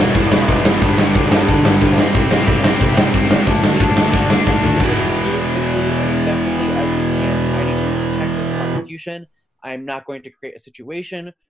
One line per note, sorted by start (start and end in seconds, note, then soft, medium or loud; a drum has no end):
0.00 0.12 E2 medium
0.00 0.13 B2 medium
0.00 0.13 E3 loud
0.00 0.64 E3 medium
0.00 0.67 G3 medium
0.00 0.65 B3 loud
0.00 0.64 E4 loud
0.13 0.31 E2 loud
0.13 0.26 E2 medium
0.13 0.31 B2 loud
0.13 0.30 E3 loud
0.13 kick loud
0.13 open hi-hat medium
0.31 0.42 E1 medium
0.31 0.46 E2 medium
0.31 0.47 B2 medium
0.31 0.48 E3 medium
0.31 snare loud
0.47 0.60 E1 medium
0.47 0.65 E2 medium
0.47 0.64 B2 loud
0.47 0.63 E3 medium
0.47 kick loud
0.47 open hi-hat medium
0.64 0.76 G1 medium
0.64 0.81 E2 medium
0.64 0.80 B2 medium
0.64 0.80 E3 loud
0.64 0.83 G3 medium
0.64 0.81 B3 medium
0.64 0.80 E4 medium
0.64 snare loud
0.69 0.82 E3 medium
0.81 0.93 G1 loud
0.81 0.97 G2 medium
0.81 1.97 G2 medium
0.81 0.97 D3 loud
0.81 1.97 D3 loud
0.81 0.97 G3 loud
0.81 1.98 G3 medium
0.81 1.98 B3 loud
0.81 1.98 D4 medium
0.81 kick loud
0.81 open hi-hat medium
0.98 1.10 G1 medium
0.98 1.13 G2 medium
0.98 1.14 D3 medium
0.98 1.15 G3 loud
0.98 snare loud
1.14 1.26 D2 medium
1.14 1.31 G2 medium
1.14 1.30 D3 medium
1.14 1.30 G3 medium
1.14 kick loud
1.14 open hi-hat medium
1.31 1.43 G1 medium
1.31 1.46 G2 medium
1.31 1.47 D3 medium
1.31 1.48 G3 medium
1.31 snare loud
1.47 1.60 G1 medium
1.47 1.64 G2 medium
1.47 1.63 D3 medium
1.47 1.62 G3 loud
1.47 kick loud
1.47 open hi-hat medium
1.64 1.76 G1 medium
1.64 1.79 G2 medium
1.64 1.80 D3 medium
1.64 1.81 G3 loud
1.64 snare loud
1.81 1.93 G1 medium
1.81 1.96 G2 medium
1.81 1.96 D3 medium
1.81 1.96 G3 medium
1.81 kick loud
1.81 open hi-hat medium
1.97 2.10 C2 medium
1.97 2.14 C3 loud
1.97 2.13 G3 loud
1.97 2.12 C4 loud
1.97 snare loud
2.14 2.26 C2 medium
2.14 2.29 C3 medium
2.14 2.30 G3 loud
2.14 2.30 C4 loud
2.14 kick loud
2.14 open hi-hat medium
2.30 2.43 C2 medium
2.30 2.47 C3 medium
2.30 2.46 G3 medium
2.30 2.45 C4 medium
2.30 snare loud
2.46 2.59 C2 medium
2.46 2.61 C3 medium
2.46 2.62 G3 medium
2.46 2.62 C4 medium
2.46 kick loud
2.46 open hi-hat medium
2.63 2.76 C2 medium
2.63 2.80 C3 medium
2.63 2.79 G3 loud
2.63 2.78 C4 loud
2.63 snare loud
2.80 2.95 C3 medium
2.80 2.92 C3 medium
2.80 2.96 G3 loud
2.80 2.97 C4 medium
2.80 kick loud
2.80 open hi-hat medium
2.97 3.09 C2 medium
2.97 3.14 C3 medium
2.97 3.13 G3 medium
2.97 3.12 C4 medium
2.97 snare loud
3.14 3.25 C2 medium
3.14 3.28 C3 medium
3.14 3.30 G3 medium
3.14 3.30 C4 loud
3.14 kick loud
3.14 open hi-hat soft
3.30 3.42 C#2 medium
3.30 3.45 C3 medium
3.30 3.46 G3 loud
3.30 3.46 C4 loud
3.30 snare loud
3.45 3.58 D2 medium
3.45 3.62 D3 medium
3.45 3.62 A3 loud
3.45 3.61 D4 loud
3.45 kick loud
3.45 open hi-hat medium
3.62 3.75 D2 medium
3.62 3.78 D3 medium
3.62 3.79 A3 medium
3.62 3.79 D4 medium
3.62 snare loud
3.79 3.92 A2 medium
3.79 3.97 D3 medium
3.79 3.96 A3 medium
3.79 3.96 D4 medium
3.79 kick loud
3.79 open hi-hat medium
3.97 4.08 D2 medium
3.97 4.12 D3 medium
3.97 4.13 A3 medium
3.97 4.13 D4 medium
3.97 snare loud
4.13 4.25 D2 medium
4.13 4.30 D3 medium
4.13 4.29 A3 loud
4.13 4.29 D4 medium
4.13 kick loud
4.13 open hi-hat medium
4.29 4.41 D2 medium
4.29 4.45 D3 medium
4.29 4.45 A3 medium
4.29 4.46 D4 loud
4.29 snare loud
4.46 4.58 D2 medium
4.46 4.62 D3 medium
4.46 4.62 A3 medium
4.46 4.61 D4 medium
4.46 kick loud
4.46 snare medium
4.63 4.75 D2 medium
4.63 4.79 D3 medium
4.63 4.79 A3 medium
4.63 4.79 D4 loud
4.63 floor tom medium
4.78 8.71 E1 medium
4.78 8.73 E2 medium
4.78 8.75 B2 loud
4.78 8.77 E3 loud
4.78 kick loud
4.78 crash medium